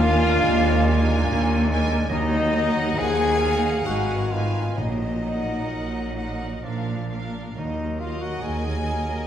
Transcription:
0.00 0.36 D#2 medium
0.00 0.36 D#2 loud
0.00 0.84 D#3 loud
0.00 2.10 D#3 medium
0.00 1.81 G#3 medium
0.00 0.42 A#3 medium
0.00 0.86 D4 medium
0.00 1.65 F4 loud
0.00 0.45 A#4 medium
0.00 0.86 A#4 medium
0.00 2.08 D5 medium
0.00 1.64 F5 loud
0.06 0.87 G#5 medium
0.17 1.54 D4 medium
0.43 1.19 D#2 loud
0.43 1.27 G#3 medium
0.73 1.28 G#4 medium
0.88 1.67 D4 medium
0.88 1.68 A#4 medium
0.88 1.68 G#5 medium
1.02 2.98 A#4 medium
1.26 2.01 D#2 loud
1.26 2.01 D#2 medium
1.26 1.69 A#3 medium
1.26 2.14 G#4 medium
1.55 2.14 D4 medium
1.68 2.08 G#3 medium
1.68 2.09 D4 medium
1.68 2.10 A#4 medium
1.68 2.11 G#5 medium
1.82 2.13 G#3 medium
2.09 2.88 D#2 loud
2.09 2.88 D#2 medium
2.09 3.38 D#3 loud
2.09 3.90 D#3 medium
2.09 2.99 F#3 medium
2.09 2.95 D#4 loud
2.09 3.00 D#4 loud
2.09 3.01 D#5 medium
2.09 3.01 D#5 loud
2.09 2.95 D#5 loud
2.39 5.39 F#3 medium
2.56 3.41 D#4 medium
2.56 3.41 A#4 medium
2.56 3.42 F#5 medium
2.97 3.75 D#2 medium
2.97 3.57 F3 medium
2.97 3.84 G#4 loud
2.97 3.85 G#4 loud
2.97 3.42 F#5 medium
2.97 3.86 G#5 loud
2.97 3.87 G#5 loud
3.29 6.68 F#4 medium
3.41 3.85 D#4 medium
3.41 3.85 A#4 medium
3.41 4.46 F5 medium
3.46 3.87 F#5 medium
3.58 3.90 A#4 medium
3.84 4.66 G#1 medium
3.84 4.66 G#2 medium
3.84 4.81 G#2 medium
3.84 4.77 D#3 medium
3.84 4.29 D#4 medium
3.84 4.31 F#4 medium
3.84 4.32 F#4 medium
3.84 4.29 B4 medium
3.84 4.30 F#5 medium
3.84 4.32 F#5 medium
3.89 4.31 G#5 medium
4.16 4.81 G#3 soft
4.30 4.76 D#4 soft
4.30 4.79 F4 medium
4.30 4.77 F4 medium
4.30 4.76 B4 medium
4.30 4.77 F5 medium
4.30 4.77 G#5 medium
4.46 5.70 D#4 soft
4.46 4.81 B4 soft
4.76 5.60 A#1 medium
4.76 5.60 A#2 medium
4.76 6.62 A#2 medium
4.76 6.14 A#2 medium
4.76 6.64 F#3 medium
4.76 6.64 D#4 medium
4.76 6.61 D#4 medium
4.76 6.65 D#5 medium
4.76 6.60 D#5 medium
4.76 6.61 D#5 medium
5.09 8.99 A#3 soft
5.24 6.15 D#4 soft
5.24 6.15 A#4 soft
5.24 6.16 F#5 medium
5.40 6.68 F#3 soft
5.71 6.53 A#1 medium
5.71 6.53 A#2 medium
5.71 6.32 D#4 soft
6.02 7.26 A#4 soft
6.17 6.63 D#4 soft
6.17 6.63 A#4 soft
6.17 6.63 F#5 soft
6.33 6.67 D#4 soft
6.63 7.46 A#1 medium
6.63 7.60 A#2 medium
6.63 7.46 A#2 medium
6.63 7.23 F3 soft
6.63 7.10 D4 soft
6.63 7.10 A#4 soft
6.63 7.23 D5 soft
6.63 7.09 F5 soft
6.95 7.60 F3 soft
7.10 7.55 D4 soft
7.10 7.56 A#4 soft
7.10 7.55 F5 soft
7.26 7.60 D4 soft
7.26 8.42 A#4 soft
7.55 8.32 D#2 medium
7.55 8.33 D#2 medium
7.55 9.27 D#3 medium
7.55 8.81 D#3 medium
7.55 9.27 F#3 medium
7.55 7.97 D#4 medium
7.55 7.98 D#4 medium
7.55 9.27 A#4 medium
7.55 7.96 D#5 medium
7.55 8.02 D#5 medium
7.87 9.27 F#3 soft
8.00 8.83 A#3 soft
8.00 8.20 F4 medium
8.00 8.22 F4 medium
8.00 8.83 A#4 medium
8.00 8.82 D#5 soft
8.00 8.18 F5 medium
8.00 8.21 F5 medium
8.16 9.27 D#4 soft
8.16 8.38 F#5 medium
8.21 8.43 F#4 medium
8.21 8.44 F#4 medium
8.21 8.43 F#5 medium
8.39 9.16 D#2 medium
8.39 9.27 G#4 medium
8.39 9.27 G#5 medium
8.39 9.26 G#5 medium
8.43 9.17 D#2 medium
8.43 9.27 G#4 medium
8.43 8.99 A#4 soft
8.72 9.27 F#4 soft
8.83 9.27 A#3 soft
8.83 9.27 A#4 soft
8.83 9.27 D#5 soft
9.00 9.27 A#4 soft

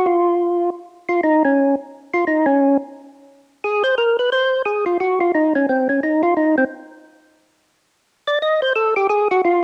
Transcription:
0.06 0.70 F4 medium
1.09 1.21 F4 medium
1.24 1.43 D#4 medium
1.45 1.75 C#4 medium
2.14 2.25 F4 loud
2.27 2.46 D#4 medium
2.46 2.77 C#4 medium
3.64 3.83 G#4 medium
3.84 3.95 C5 loud
3.98 4.17 A#4 medium
4.19 4.30 B4 medium
4.32 4.62 C5 medium
4.65 4.85 G#4 medium
4.86 4.98 F4 medium
5.00 5.19 F#4 medium
5.21 5.32 F4 medium
5.35 5.53 D#4 medium
5.55 5.66 C#4 medium
5.69 5.88 C4 medium
5.89 6.00 C#4 medium
6.03 6.22 D#4 medium
6.23 6.34 F4 medium
6.37 6.56 D#4 medium
6.58 6.64 C4 medium
8.27 8.39 D5 medium
8.42 8.61 D#5 loud
8.62 8.73 C5 medium
8.76 8.94 A4 medium
8.96 9.07 G4 medium
9.09 9.28 G#4 medium
9.31 9.42 F#4 medium
9.45 9.63 F4 medium

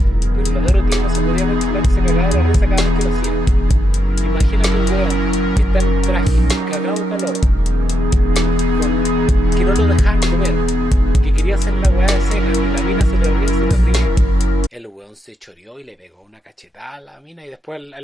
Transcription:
0.00 0.66 E1 loud
0.00 3.67 E3 medium
0.00 3.67 B3 medium
0.00 3.67 D#4 medium
0.00 3.67 G#4 medium
0.22 closed hi-hat medium
0.45 closed hi-hat medium
0.68 1.81 E1 loud
0.68 kick medium
0.68 closed hi-hat medium
0.92 snare loud
0.92 closed hi-hat medium
1.15 closed hi-hat medium
1.38 closed hi-hat medium
1.61 closed hi-hat medium
1.85 2.33 E1 loud
1.85 kick loud
1.85 closed hi-hat medium
2.08 closed hi-hat medium
2.31 2.53 E2 loud
2.31 closed hi-hat medium
2.54 3.44 E1 loud
2.54 kick medium
2.54 closed hi-hat medium
2.78 snare loud
2.78 closed hi-hat medium
3.01 closed hi-hat medium
3.24 closed hi-hat medium
3.47 3.70 E1 loud
3.47 kick loud
3.47 closed hi-hat medium
3.71 4.38 F#1 loud
3.71 7.39 F#3 medium
3.71 7.39 C#4 medium
3.71 5.55 E4 medium
3.71 7.39 A#4 medium
3.71 kick loud
3.71 closed hi-hat medium
3.94 closed hi-hat medium
4.18 closed hi-hat medium
4.40 5.53 F#1 loud
4.40 kick medium
4.40 closed hi-hat medium
4.64 snare loud
4.64 closed hi-hat medium
4.87 closed hi-hat medium
5.10 closed hi-hat medium
5.33 closed hi-hat medium
5.57 6.24 F#1 loud
5.57 7.41 D#4 medium
5.57 kick loud
5.57 closed hi-hat medium
5.80 closed hi-hat medium
6.04 closed hi-hat medium
6.26 6.50 A#1 loud
6.26 kick medium
6.26 open hi-hat medium
6.50 snare loud
6.50 closed hi-hat medium
6.73 closed hi-hat medium
6.96 closed hi-hat medium
7.19 closed hi-hat medium
7.27 closed hi-hat medium
7.35 closed hi-hat medium
7.43 8.10 E1 loud
7.43 11.11 E3 medium
7.43 11.11 B3 medium
7.43 11.11 D#4 medium
7.43 11.11 G#4 medium
7.43 kick loud
7.43 closed hi-hat medium
7.66 closed hi-hat medium
7.89 closed hi-hat medium
8.12 9.25 E1 loud
8.12 kick medium
8.12 closed hi-hat medium
8.36 snare loud
8.36 closed hi-hat medium
8.59 closed hi-hat medium
8.82 closed hi-hat medium
9.05 closed hi-hat medium
9.29 9.77 E1 loud
9.29 kick loud
9.29 closed hi-hat medium
9.52 closed hi-hat medium
9.75 9.97 E2 medium
9.75 closed hi-hat medium
9.99 10.88 E1 loud
9.99 kick medium
9.99 closed hi-hat medium
10.22 snare loud
10.22 closed hi-hat medium
10.45 closed hi-hat medium
10.69 closed hi-hat medium
10.92 11.14 E1 medium
10.92 kick medium
10.92 closed hi-hat medium
11.15 11.82 F#1 loud
11.15 14.67 F#3 medium
11.15 14.67 C#4 medium
11.15 14.67 E4 medium
11.15 14.67 A#4 medium
11.15 kick loud
11.15 closed hi-hat medium
11.38 closed hi-hat medium
11.62 closed hi-hat medium
11.85 12.97 F#1 loud
11.85 kick medium
11.85 closed hi-hat medium
12.08 snare loud
12.08 closed hi-hat medium
12.31 closed hi-hat medium
12.54 closed hi-hat medium
12.78 closed hi-hat medium
13.01 13.68 F#1 loud
13.01 kick loud
13.01 closed hi-hat medium
13.24 closed hi-hat medium
13.48 closed hi-hat medium
13.71 14.07 A#1 loud
13.71 kick medium
13.71 open hi-hat medium
13.94 snare loud
13.94 closed hi-hat medium
14.05 14.17 E1 loud
14.17 14.67 F#1 loud
14.17 kick loud
14.17 closed hi-hat medium
14.41 closed hi-hat medium
14.64 closed hi-hat medium

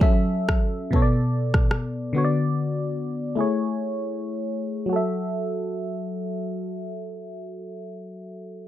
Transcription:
0.00 0.93 F#3 medium
0.00 0.93 C#4 medium
0.00 0.93 A4 medium
0.00 0.94 E5 medium
0.00 kick loud
0.49 kick medium
0.49 cross-stick loud
0.91 2.12 B2 medium
0.91 2.13 B3 medium
0.91 2.14 A4 medium
0.91 kick medium
0.96 1.02 C#5 medium
1.02 2.18 D5 medium
1.54 kick medium
1.54 cross-stick medium
1.71 cross-stick loud
2.13 3.34 D3 medium
2.13 3.35 B3 medium
2.13 3.36 F#4 medium
2.18 2.24 C#5 medium
2.24 3.40 D5 medium
3.35 4.87 A3 medium
3.35 4.88 E4 medium
3.35 4.88 G#4 medium
3.40 4.89 C#5 medium
4.86 8.02 F#3 medium
4.86 8.06 F#4 medium
4.93 8.09 A4 medium
4.93 8.12 E5 medium

